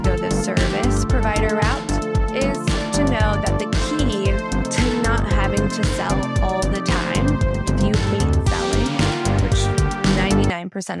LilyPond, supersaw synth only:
\new Staff \with { instrumentName = "Supersaw synth" } { \time 4/4 \key g \minor \tempo 4 = 114 a'8 r8 g'8 r8 a'4. a'8~ | a'4 d''2 c''8 r8 | c''8 r8 a'8 r8 c''4. d''8~ | d''4 c''2 a'8 r8 |
g'8 r8 f'8 r8 g'4. a'8 | }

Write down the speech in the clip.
go the service provider route, is to know that the key to not having to sell all the time, like if you hate selling, which 99%